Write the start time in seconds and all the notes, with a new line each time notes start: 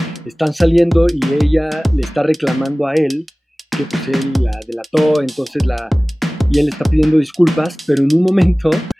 0.16 closed hi-hat
0.47 closed hi-hat
0.60 kick, closed hi-hat
0.78 closed hi-hat
0.91 kick
1.09 closed hi-hat
1.23 snare, closed hi-hat
1.40 kick, closed hi-hat
1.72 snare, closed hi-hat
1.85 kick, closed hi-hat
2.03 snare, closed hi-hat
2.34 closed hi-hat
2.48 snare, closed hi-hat
2.66 closed hi-hat
2.97 closed hi-hat
3.10 closed hi-hat
3.28 closed hi-hat
3.59 closed hi-hat
3.73 snare, closed hi-hat
3.91 snare, closed hi-hat
4.14 snare
4.22 closed hi-hat
4.35 kick, closed hi-hat
4.53 closed hi-hat
4.62 closed hi-hat
4.72 closed hi-hat
4.84 closed hi-hat
4.98 snare, closed hi-hat
5.15 closed hi-hat
5.29 open hi-hat
5.46 closed hi-hat
5.60 kick, closed hi-hat
5.78 closed hi-hat
5.92 kick
6.09 closed hi-hat
6.23 snare, closed hi-hat
6.40 kick, closed hi-hat
6.54 open hi-hat
6.72 snare, closed hi-hat
6.85 kick, closed hi-hat
7.03 snare, closed hi-hat
7.34 closed hi-hat
7.48 snare, closed hi-hat
7.65 closed hi-hat
7.79 open hi-hat
7.97 closed hi-hat
8.10 closed hi-hat
8.28 closed hi-hat
8.42 kick
8.73 snare, closed hi-hat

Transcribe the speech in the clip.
están saliendo y ella le está reclamando a él que pues él la delató, entonces la... y él está pidiendo disculpas, pero en un momento